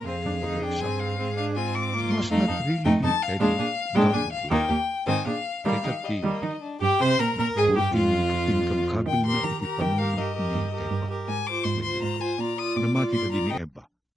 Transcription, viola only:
0.07 0.14 C4 soft
0.26 0.33 D4 soft
0.44 0.64 D#4 soft
0.63 0.81 D4 soft
0.81 1.18 C4 soft
1.19 1.26 C4 medium
1.37 1.58 D4 soft
1.57 1.95 C4 soft
1.94 2.30 A#3 medium
2.30 2.47 A3 medium
2.48 2.56 D#4 soft
2.85 3.02 A3 medium
3.03 3.11 D#4 medium
3.40 3.57 G#3 medium
3.59 3.66 D4 soft
3.95 4.12 G#3 medium
4.13 4.21 D4 soft
4.51 4.68 D#3 medium
4.70 4.78 A#3 soft
5.07 5.25 D#3 medium
5.27 5.34 D4 soft
5.65 5.83 G3 medium
5.84 5.92 D#4 soft
6.23 6.41 G3 medium
6.42 6.50 D#4 soft
6.81 7.02 G4 medium
7.00 7.21 C5 medium
7.19 7.38 A#4 medium
7.39 7.46 A#4 medium
7.57 7.77 G#4 medium
7.76 7.94 G4 medium
7.95 8.86 F4 medium
9.26 9.61 G4 soft
9.62 9.98 G4 soft
9.99 10.17 G4 soft
10.18 10.36 G4 soft
10.36 10.73 G4 soft
10.73 11.09 G4 soft
11.10 11.28 G4 soft
11.47 11.83 F4 soft
11.85 12.20 F4 soft
12.21 12.39 F4 soft
12.39 12.57 F4 soft
12.58 12.94 F4 soft
12.95 13.31 F4 soft
13.31 13.49 F4 soft
13.49 13.58 D#4 soft

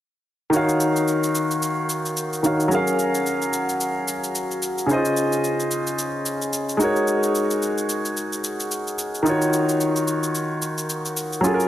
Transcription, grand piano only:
0.50 2.39 D#3 medium
0.50 2.40 D#4 medium
0.50 2.40 F#4 medium
0.55 2.41 C#5 medium
0.55 2.42 F5 medium
2.43 2.71 D#3 medium
2.43 2.71 D#4 medium
2.43 2.72 F#4 medium
2.43 2.72 C#5 soft
2.43 2.72 F5 medium
2.68 4.84 F#3 medium
2.68 4.85 C#4 medium
2.68 4.86 G#4 medium
2.73 4.87 A#4 medium
2.73 4.87 F5 medium
4.86 6.75 C#3 medium
4.86 6.76 C#4 medium
4.86 4.97 D#4 soft
4.91 6.78 C5 medium
4.91 6.78 D#5 medium
4.96 6.80 F4 medium
6.77 8.93 G#3 medium
6.77 8.94 D#4 medium
6.77 8.95 F#4 medium
6.82 8.96 A#4 medium
6.82 8.96 C#5 medium
9.23 11.39 D#3 medium
9.23 11.39 D#4 medium
9.23 11.40 F4 medium
9.28 11.41 F#4 medium
9.28 11.42 C#5 medium
11.41 11.68 F#3 medium
11.41 11.68 C#4 medium
11.41 11.68 F4 medium
11.46 11.68 G#4 medium
11.46 11.53 A4 medium
11.54 11.68 A#4 medium

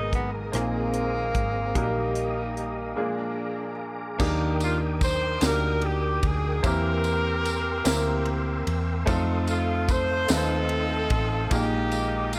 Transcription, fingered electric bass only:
0.00 0.49 G#1 medium
0.53 1.31 A#1 medium
1.35 1.72 G#1 medium
1.75 2.94 A#1 medium
4.20 5.38 D#2 medium
5.42 6.19 D2 medium
6.23 6.61 D2 medium
6.64 7.82 E2 medium
7.85 8.63 D2 medium
8.67 9.04 E2 medium
9.07 10.25 F2 loud
10.30 11.07 D#2 medium
11.11 11.48 A1 medium
11.51 12.38 A#1 loud

